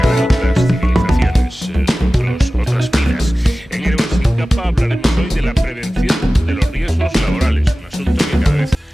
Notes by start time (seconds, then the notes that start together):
Already playing: A4 B4 E5
0.03 B2 F#3 C#4 E4 A4 B4 E5, muted clean electric guitar stroke, kick, open hi-hat
0.17 C#4, closed hi-hat
0.30 kick, snare, muted conga
0.43 B1
0.56 B2 C#4, high tom, muted conga
0.70 high tom
0.83 B1 C#6, muted clean electric guitar stroke, muted conga
0.96 A3 B5, mid tom, high conga
1.09 A1 B3 A5, floor tom, low conga
1.22 F#5, floor tom
1.35 B1 B3, kick, closed hi-hat
1.61 muted clean electric guitar stroke, closed hi-hat, high conga
1.74 C#2 A3, high conga
1.87 snare, clap, closed hi-hat, muted conga
2.01 B1 A3, high conga, low conga
2.14 B2, muted clean electric guitar stroke, kick, closed hi-hat
2.27 B3
2.40 C#4, kick, closed hi-hat, muted conga
2.54 B1
2.66 B2, muted clean electric guitar stroke, closed hi-hat
2.80 D#4
2.93 C#2, muted clean electric guitar stroke, snare, clap, closed hi-hat
3.06 B3, high conga, low conga
3.19 A#1 G#3, closed hi-hat, muted conga, low conga
3.45 A#3, kick, closed hi-hat, muted conga
3.72 muted clean electric guitar stroke, closed hi-hat, high conga
3.85 A#1 G#3, high conga
3.98 snare, clap, closed hi-hat, muted conga
4.11 A#1 G#3, high conga, low conga
4.24 A#2, muted clean electric guitar stroke, kick, closed hi-hat
4.38 A#3
4.51 A#3, kick, closed hi-hat, muted conga
4.64 A#1
4.78 A#2, muted clean electric guitar stroke, kick, closed hi-hat
4.91 D#4
5.04 A#1, snare, clap, closed hi-hat
5.17 G#3, high conga, low conga
5.30 F1, muted clean electric guitar stroke, closed hi-hat, muted conga, low conga
5.43 A#3
5.56 E1 E4, kick, closed hi-hat, muted conga
5.83 muted clean electric guitar stroke, closed hi-hat, high conga
5.96 F#1 B3, high conga
6.09 snare, clap, closed hi-hat
6.22 E1 B3, high conga, low conga
6.35 E2, muted clean electric guitar stroke, kick, closed hi-hat
6.49 C#4
6.62 D4, kick, closed hi-hat, muted conga
6.75 E1
6.88 E2, muted clean electric guitar stroke, closed hi-hat, muted conga
7.01 E4
7.14 F#1, muted clean electric guitar stroke, snare, clap, closed hi-hat, muted conga
7.28 C#4, high conga, low conga
7.41 D2 C4, closed hi-hat, muted conga, low conga
7.67 D4, kick, closed hi-hat
7.93 muted clean electric guitar stroke, closed hi-hat, high conga
8.07 D2 B3, high conga
8.19 snare, clap, closed hi-hat, muted conga
8.33 D2 B3, high conga, low conga
8.46 D3, muted clean electric guitar stroke, kick, closed hi-hat
8.59 C4